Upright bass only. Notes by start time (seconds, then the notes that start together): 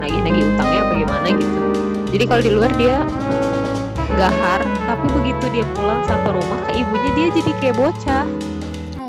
0.08 G#1
0.94 G1
1.08 D#2
2.06 C2
2.94 G#1
3.07 A1
4.08 D2
5.07 D2
5.94 muted upright bass stroke
6.07 F#2
6.73 E2
7.07 A2
8.06 E2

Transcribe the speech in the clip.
nagih-nagih utangnya apa gimana gitu. Jadi kalau di luar dia gahar tapi begitu dia pulang sampai rumah ke ibunya dia jadi kayak bocah. Oh.